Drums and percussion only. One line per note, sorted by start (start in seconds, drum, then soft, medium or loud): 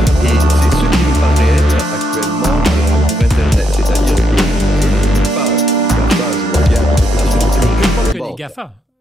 0.07 kick loud
0.07 closed hi-hat medium
0.07 crash medium
0.28 closed hi-hat medium
0.40 shaker medium
0.50 closed hi-hat medium
0.50 crash soft
0.62 shaker medium
0.72 closed hi-hat medium
0.93 snare loud
0.93 clap medium
0.93 closed hi-hat medium
0.93 crash medium
1.15 closed hi-hat medium
1.36 closed hi-hat medium
1.36 crash soft
1.58 closed hi-hat medium
1.70 shaker medium
1.79 closed hi-hat medium
1.79 crash medium
2.01 closed hi-hat medium
2.13 shaker medium
2.23 closed hi-hat medium
2.23 crash soft
2.44 closed hi-hat soft
2.44 shaker medium
2.66 snare loud
2.66 clap medium
2.66 closed hi-hat medium
2.66 crash medium
2.87 closed hi-hat medium
3.09 closed hi-hat medium
3.09 crash soft
3.21 kick loud
3.31 kick medium
3.31 closed hi-hat medium
3.52 kick loud
3.52 closed hi-hat medium
3.52 crash medium
3.74 closed hi-hat medium
3.85 shaker medium
3.95 closed hi-hat medium
3.95 crash soft
4.07 shaker medium
4.17 closed hi-hat medium
4.38 snare loud
4.38 clap medium
4.38 closed hi-hat medium
4.38 crash medium
4.60 closed hi-hat medium
4.82 closed hi-hat medium
4.82 crash soft
5.03 closed hi-hat medium
5.15 shaker medium
5.25 closed hi-hat medium
5.25 crash medium
5.46 closed hi-hat medium
5.58 shaker medium
5.68 closed hi-hat medium
5.68 crash soft
5.89 closed hi-hat medium
5.89 shaker medium
6.11 snare loud
6.11 clap medium
6.11 closed hi-hat medium
6.11 crash medium
6.33 closed hi-hat medium
6.54 closed hi-hat medium
6.54 crash soft
6.66 kick loud
6.76 closed hi-hat medium
6.97 kick loud
6.97 closed hi-hat medium
6.97 crash medium
7.19 closed hi-hat medium
7.31 shaker medium
7.41 closed hi-hat medium
7.41 crash soft
7.52 shaker medium
7.62 closed hi-hat medium
7.84 snare loud
7.84 clap medium
7.84 closed hi-hat medium
7.84 crash medium
8.05 closed hi-hat medium